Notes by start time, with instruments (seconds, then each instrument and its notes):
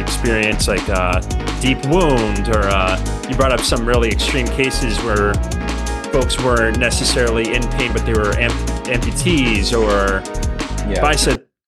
Already playing: analog synth pad B3 D#5 F#5 A#5, tenor saxophone G#4
0.00 detuned saw bass G#1, grand piano G#3 B3 D#4 F#4 A#4
0.08 snare, closed hi-hat
0.17 closed hi-hat, cabasa
0.24 detuned saw bass G#1, grand piano G#3 B3 D#4 F#4 A#4, open hi-hat, cabasa
0.43 snare, closed hi-hat
0.52 detuned saw bass D#1, snare, cabasa
0.60 kick, closed hi-hat, cabasa
0.69 closed hi-hat
0.78 snare, closed hi-hat
0.87 detuned saw bass G#1, kick
0.96 closed hi-hat, cabasa
1.13 detuned saw bass G#1, analog synth pad G#5, kick, closed hi-hat
1.22 cabasa
1.30 tenor saxophone F#4, kick, closed hi-hat, cabasa
1.39 detuned saw bass G#1, grand piano G#3 B3 D#4 F#4 A#4, snare
1.48 snare, closed hi-hat
1.57 closed hi-hat, cabasa
1.65 detuned saw bass G#1, grand piano G#3 B3 D#4 F#4 A#4, tenor saxophone F#4, snare, closed hi-hat, cabasa
1.82 grand piano G#3 B3 D#4 F#4 A#4, closed hi-hat
1.92 detuned saw bass D#1, cabasa
2.00 tenor saxophone G#4, closed hi-hat, cabasa
2.10 closed hi-hat
2.18 snare, closed hi-hat
2.27 detuned saw bass G#1
2.36 snare, closed hi-hat, cabasa
2.53 detuned saw bass G#1, tenor saxophone F#4, kick, closed hi-hat
2.62 snare, cabasa
2.70 tenor saxophone E4, kick, closed hi-hat, cabasa
2.79 detuned saw bass G#1, grand piano G#3 B3 D#4 F#4 A#4, snare
2.88 snare, closed hi-hat
2.97 closed hi-hat, cabasa
3.04 detuned saw bass G#1, grand piano G#3 B3 D#4 F#4 A#4, tenor saxophone D#4, open hi-hat, cabasa
3.23 snare, closed hi-hat
3.32 detuned saw bass D#1, snare, cabasa
3.41 kick, closed hi-hat, cabasa
3.50 closed hi-hat
3.59 snare, closed hi-hat
3.68 detuned saw bass D#1, kick
3.76 closed hi-hat, cabasa
3.94 detuned saw bass A#1, analog synth pad C#5 E5 A#5, kick, closed hi-hat
4.03 cabasa
4.11 kick, closed hi-hat, cabasa
4.20 detuned saw bass A#1, grand piano G#3 A#3 C#4 E4 A#4, snare
4.29 tenor saxophone E4, snare, closed hi-hat
4.38 closed hi-hat, cabasa
4.46 detuned saw bass A#1, grand piano G#3 A#3 C#4 E4 A#4, snare, closed hi-hat, cabasa
4.62 grand piano G#3 A#3 C#4 E4 A#4, tenor saxophone G#4, closed hi-hat
4.73 detuned saw bass E1, cabasa
4.81 closed hi-hat, cabasa
4.90 closed hi-hat
4.99 tenor saxophone F#4, snare, closed hi-hat
5.08 detuned saw bass A#1
5.16 snare, closed hi-hat, cabasa
5.34 detuned saw bass A#1, tenor saxophone E4, kick, closed hi-hat
5.43 cabasa
5.52 tenor saxophone G#4, kick, closed hi-hat, cabasa
5.60 detuned saw bass A#1, grand piano G#3 A#3 C#4 E4 A#4, snare
5.69 snare, closed hi-hat
5.78 closed hi-hat, cabasa
5.86 detuned saw bass A#1, grand piano G#3 A#3 C#4 E4 A#4, open hi-hat, cabasa
6.04 tenor saxophone A#4, snare, closed hi-hat
6.13 detuned saw bass E1, snare, cabasa
6.22 kick, closed hi-hat, cabasa
6.31 closed hi-hat
6.39 snare, closed hi-hat
6.49 detuned saw bass A#1, kick
6.57 tenor saxophone G#4, closed hi-hat, cabasa
6.74 detuned saw bass A#1, kick, closed hi-hat
6.83 cabasa
6.92 tenor saxophone F#4, kick, closed hi-hat, cabasa
7.00 detuned saw bass A#1, grand piano G#3 A#3 C#4 E4 A#4, snare
7.09 snare, closed hi-hat
7.19 closed hi-hat, cabasa
7.26 detuned saw bass A#1, grand piano G#3 A#3 C#4 E4 A#4, tenor saxophone E4, snare, closed hi-hat, cabasa
7.38 tenor saxophone A#4
7.43 grand piano G#3 A#3 C#4 E4 A#4, tenor saxophone G#4, closed hi-hat
7.54 detuned saw bass E1, cabasa
7.62 closed hi-hat, cabasa
7.71 closed hi-hat
7.80 snare, closed hi-hat
7.89 detuned saw bass A#1
7.97 snare, closed hi-hat, cabasa
8.15 detuned saw bass A#1, kick, closed hi-hat
8.24 snare, cabasa
8.32 kick, closed hi-hat, cabasa
8.41 detuned saw bass A#1, grand piano G#3 A#3 C#4 E4 A#4, snare
8.50 snare, closed hi-hat
8.59 closed hi-hat, cabasa
8.66 detuned saw bass A#1, grand piano G#3 A#3 C#4 E4 A#4, snare, open hi-hat, cabasa
8.77 closed hi-hat
8.85 snare, closed hi-hat
8.94 detuned saw bass E1, snare, cabasa
9.03 kick, snare, closed hi-hat, cabasa
9.12 closed hi-hat
9.20 closed hi-hat, mid tom
9.29 detuned saw bass E1, kick, snare, closed hi-hat
9.37 tenor saxophone G#4, closed hi-hat, cabasa
9.46 snare
9.54 detuned saw bass G#1, grand piano G#3 B3 D#4 F#4 A#4, analog synth pad B3 D#5 F#5 A#5, tenor saxophone F#4, kick, closed hi-hat, crash
9.64 cabasa
9.73 closed hi-hat, cabasa
9.81 detuned saw bass G#1, grand piano G#3 B3 D#4 F#4 A#4, snare
9.90 snare, closed hi-hat
9.99 cabasa
10.07 detuned saw bass G#1, grand piano G#3 B3 D#4 F#4 A#4, snare, closed hi-hat, cabasa
10.24 grand piano G#3 B3 D#4 F#4 A#4, tenor saxophone D#4, closed hi-hat
10.34 detuned saw bass D#1, cabasa
10.43 kick, closed hi-hat, cabasa
10.60 snare, closed hi-hat
10.69 detuned saw bass G#1
10.78 tenor saxophone E4, snare, closed hi-hat, cabasa
10.95 detuned saw bass G#1, tenor saxophone F#4, closed hi-hat
11.05 cabasa
11.13 tenor saxophone G#4, closed hi-hat, cabasa
11.22 detuned saw bass G#1, grand piano G#3 B3 D#4 F#4 A#4, snare
11.31 snare, closed hi-hat